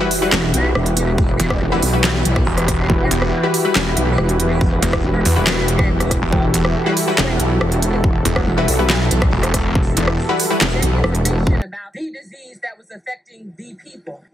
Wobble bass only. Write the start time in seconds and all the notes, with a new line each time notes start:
0.32 E1
0.54 B1
0.75 E1
1.18 E1
1.61 E1
1.82 B1
2.25 B1
2.90 E1
3.75 E1
3.97 B1
4.18 E1
4.61 E1
5.04 E1
5.36 E1
6.32 E1
7.18 E1
7.40 B1
7.61 E1
8.04 E1
8.47 E1
8.68 B1
9.11 B1
9.75 E1
10.61 E1
10.82 B1
11.04 E1
11.47 E1